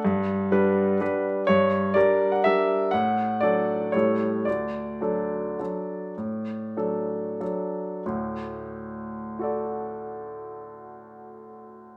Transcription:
\new Staff \with { instrumentName = "Grand piano" } { \time 3/4 \key d \major \tempo 4 = 106 << { fis''2~ fis''8 r8 | cis''4 d''8. fis''16 e''4 | fis''4 d''4 cis''4 | d''2.~ |
d''2 r4 | r2 <fis' a' d''>4~ | <fis' a' d''>2. | } \\ { g,4 <g d' b'>4 <g d' b'>4 | g,4 <g d' bes'>4 <g d' bes'>4 | a,4 <fis d' a'>4 <a, g e' a'>4 | d,4 <fis d' a'>4 <fis d' a'>4 |
a,4 <fis d' a'>4 <fis d' a'>4 | <d, a,>2.~ | <d, a,>2. | } >> }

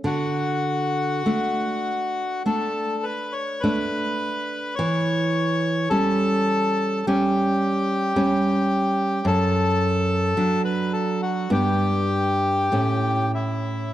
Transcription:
<<
  \new Staff \with { instrumentName = "Bandoneon" } { \time 4/4 \key d \major \tempo 4 = 52 fis'2 a'8 b'16 cis''16 b'4 | cis''4 a'4 g'2 | a'4~ a'16 b'16 a'16 fis'16 g'4. e'8 | }
  \new Staff \with { instrumentName = "Nylon-string guitar" } { \time 4/4 \key d \major d4 <a d'>4 <a d'>4 <a d'>4 | e4 <g cis'>4 <g cis'>4 <g cis'>4 | fis,4 <fis d'>4 <g, b d'>4 <a, a cis'>4 | }
>>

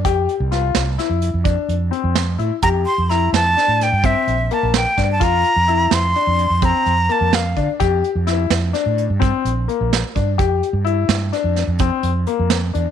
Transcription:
<<
  \new Staff \with { instrumentName = "Flute" } { \time 11/8 \key c \mixolydian \tempo 4 = 128 r1 r4. | bes''8 c'''8 bes''8 a''4 g''8 e''4 a''8 g''8. a''16 | bes''4. c'''4. bes''4 a''8 f''8. r16 | r1 r4. |
r1 r4. | }
  \new Staff \with { instrumentName = "Grand piano" } { \time 11/8 \key c \mixolydian g'4 f'4 e'4 d'4 c'4 e'8 | g'4 e'4 d'4 c'4 bes4 d'8 | f'4 e'4 d'4 c'4 bes4 d'8 | g'4 e'4 d'4 c'4 bes4 d'8 |
g'4 e'4 d'4 c'4 bes4 d'8 | }
  \new Staff \with { instrumentName = "Fretless electric bass" } { \clef bass \time 11/8 \key c \mixolydian f,8 r16 c,8. c,8 r16 f,8 f,8 r16 f,8 r16 f,8. a,16 r16 | f,8 r16 f,8. f,8 r16 a,8 g,8 r16 bes,,8 r16 bes,,8 r16 g,8 | f,8 r16 f,8. f,8 r16 f,8 f,8 r16 f,8 r16 f,8. d16 r16 | f,8 r16 f,8. f,8 r16 a,8 g,8 r16 bes,,8 r16 bes,,8 r16 g,8 |
f,8 r16 g,8. g,8 r16 f,8 f,8 r16 f,8 r16 f,8. e,16 r16 | }
  \new DrumStaff \with { instrumentName = "Drums" } \drummode { \time 11/8 <hh bd>8 hh8 <hh sn>8 <hh sn>8 <hh sn>8 hh8 <hh bd>8 hh8 hh8 <hh sn>8 hh8 | <hh bd>8 hh8 <hh sn>8 <hh sn>8 <hh sn>8 <hh sn>8 <hh bd>8 hh8 hh8 <hh sn>8 <hh bd sn>8 | <hh bd>8 hh8 hh8 <hh sn>8 hh8 hh8 <hh bd>8 hh8 hh8 <hh sn>8 <hh bd>8 | <hh bd>8 hh8 <hh sn>8 <hh sn>8 <hh sn>8 hh8 <hh bd>8 hh8 hh8 <hh sn>8 <hh bd>8 |
<hh bd>8 hh8 hh8 <hh sn>8 <hh sn>8 <hh sn>8 <hh bd>8 hh8 hh8 <hh sn>8 hh8 | }
>>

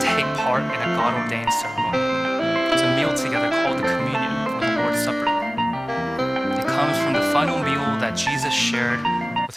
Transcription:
<<
  \new Staff \with { instrumentName = "Clean electric guitar" } { \time 12/8 \key c \mixolydian \tempo 4. = 127 a'8 c''8 a''8 r8 c''8 f''8 bes'8 d''8 r8 bes''8 f''8 bes''8 | g'8 c''8 g''8 r8 c''8 e''8 g'8 c''8 r8 g''8 e''8 g''8 | a'8 c''8 a''8 r8 c''8 f''8 bes'8 d''8 r8 bes''8 f''8 bes''8 | g'8 g'8 r4 g''8 g''8 r8 g'8 c''8 g''8 r8 g''8 |
a'8 a'8 r4 a''8 a''8 r8 bes'8 d''8 bes''8 f''8 bes''8 | }
  \new Staff \with { instrumentName = "Tenor saxophone" } { \time 12/8 \key c \mixolydian a4 a8 a2. r4. | c'4. e'4 e'4 d'8 c'8 d'8 e'8 c'8 | c'4 a4 c'8 e'8 d'2 r4 | r8 bes4 c'4. e'4. d'4 c'8 |
a2 r1 | }
  \new Staff \with { instrumentName = "Clean electric guitar" } { \clef bass \time 12/8 \key c \mixolydian << { c'4 a8 c'8 a8 c'8 <d f'>4 d'8 f'4 f'8 | c'4 g8 c'8 g8 c'8 c'4 g2 | c'4 a2 d'4 bes2 | g2~ g8 c'8 g2~ g8 c'8 |
a2~ a8 c'8 bes2~ bes8 d'8 | } \\ { f,4. f4. bes,4. d4. | c4. e4. c4. c8 d8 e8 | f,4. f,8 g,8 a,8 bes,4. g,8 a,8 bes,8 | c4 e4 g,4 c4 e4 g,4 |
f,4 f4 c4 bes,4 d4 f,4 | } >> }
  \new Staff \with { instrumentName = "Fingered electric bass" } { \clef bass \time 12/8 \key c \mixolydian f,8 d,8 r8 d,8 r8 f8 bes,,16 r16 bes,,8 r4. bes,,16 f,16 | c,8 a,,8 r8 a,,8 r8 c8 c16 r16 c,8 r4. c,16 g,16 | f,8 d,8 r8 d,8 r8 b,,8 bes,,16 r16 bes,,8 r4. bes,,16 f,16 | c,8. e,8. c,8 r16 g,8 r16 c8. a,,8. g,8. e,8. |
f,8. a,8. f,8 r16 c,8 r16 bes,,8. g,,8. f,8. bes,,8. | }
>>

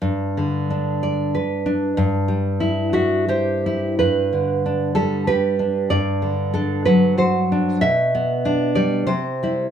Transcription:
\new Staff \with { instrumentName = "Nylon-string guitar" } { \time 3/4 \key g \major \tempo 4 = 94 << { r2. | r4. fis'8 g'4 | b'4. a'8 b'4 | d''4 a'8 b'8 c''4 |
e''4. d''8 c''4 | } \\ { g,8 d8 d'8 d''8 b'8 d'8 | g,8 g8 e'8 e''8 c''8 e'8 | g,8 d8 d'8 g8 g'8 d'8 | g,8 d8 d'8 fis8 fis'8 d'8 |
b,8 b8 d'8 g8 c8 <g e'>8 | } >> }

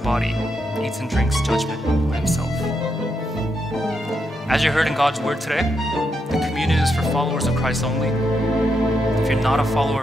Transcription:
<<
  \new Staff \with { instrumentName = "Violin section" } { \time 3/4 \key a \minor \tempo 4 = 162 e''2~ e''8 r8 | g''8 cis'''8 bes''8 a''8 \tuplet 3/2 { g''4 f''8 } | e''2~ e''8 r8 | e''8 a''8 g''8 f''8 e''8 d''8 |
e''2~ e''8 r8 | f''8 bes''8 a''8 g''8 \tuplet 3/2 { fis''4 gis''8 } | \tuplet 3/2 { g''4 f''8 e''4 d''8 } b'4 | c''2.~ |
c''2. | }
  \new Staff \with { instrumentName = "Violin section" } { \time 3/4 \key a \minor r4 <e' a'>4 <e' a'>4 | r4 <e' a'>4 <a' c''>4 | r4 gis'8 c''8 b'8 a'8 | r4 <e' a'>4 <e' a'>4 |
r4 <e' c''>4 <e' c''>4 | r4 <f' bes'>4 <dis' a'>4 | r4 <d' b'>4 <d' b'>4 | <e' a'>2.~ |
<e' a'>2. | }
  \new Staff \with { instrumentName = "Harp" } { \time 3/4 \key a \minor <a, a c' e' a' c''>8 a8 c''8 a'8 e'8 a8 | cis8 a8 a'8 e'8 d8 <f' a'>8 | e8 e'8 b'8 e''8 gis'8 e'8 | a,8 c'8 a'8 c''8 e'8 c'8 |
a,8 c'8 a'8 c''8 e'8 c'8 | d8 d'8 bes'8 d''8 dis8 <bis dis'>8 | e8 b8 a'8 b'8 e8 <b d'>8 | <a, a c' e' c''>2.~ |
<a, a c' e' c''>2. | }
  \new Staff \with { instrumentName = "Viola section" } { \time 3/4 \key a \minor r4 <a c'>4 <a c'>4 | r4 <a e'>4 <a d'>4 | r4 <gis b>4 <gis b>4 | r4 <a c'>4 <a c'>4 |
r4 <a c'>4 <a c'>4 | r4 <f d'>4 <a bis>4 | r4 <a b>4 <gis b>4 | <a c'>2.~ |
<a c'>2. | }
  \new Staff \with { instrumentName = "Cello section" } { \clef bass \time 3/4 \key a \minor a,4 r2 | cis,4 r4 d,4 | e,4 r2 | a,4 r2 |
a,4 r2 | d,4 r4 dis,4 | e,4 r4 e,4 | a,2.~ |
a,2. | }
  \new Staff \with { instrumentName = "Double bass section" } { \clef bass \time 3/4 \key a \minor a,,4 r2 | cis,4 r4 d,4 | e,,4 r2 | a,,4 r2 |
a,,4 r2 | d,4 r4 dis,4 | e,,4 r4 e,,4 | a,,2.~ |
a,,2. | }
>>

